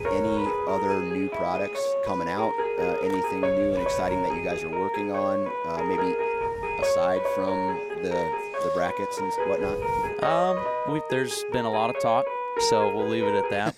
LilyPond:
<<
  \new Staff \with { instrumentName = "Upright piano" } { \time 4/4 \key gis \dorian \tempo 4 = 141 ais'4 gis'4 r2 | r4. gis'8 ais'8 ais'4. | cis''4 cis''4 r2 | r4. gis'8 ais'8 ais'4. |
cis''4 cis''4 r2 | r4. ais'8 b'8 b'4. | dis''4 dis''4 r2 | r4. ais'4 b'8 b'4 | }
  \new Staff \with { instrumentName = "Clean electric guitar" } { \time 4/4 \key gis \dorian cis''8. b'8. ais'8 gis'8 gis'8 e'8 gis'8 | cis''8. b'8. ais'8 gis'8 gis'8 ais'8 gis'8 | cis''8. b'8. ais'8 gis'8 gis'8 ais'8 gis'8 | cis''8. b'8. ais'8 gis'8 gis'8 ais'8 gis'8 |
cis''8. b'8. ais'8 gis'8 gis'8 ais'8 gis'8 | cis''8. b'8. ais'8 gis'8 gis'8 ais'8 gis'8 | cis''8. b'8. ais'8 gis'8 gis'8 ais'8 gis'8 | cis''8. b'8. ais'8 gis'8 gis'8 ais'8 gis'8 | }
>>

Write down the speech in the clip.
any other new products coming out? Uh, anything new and exciting that you guys are working on? Uh, maybe aside from the the brackets and whatnot. Um, we there's been a lot of talk, so we'll leave it at that.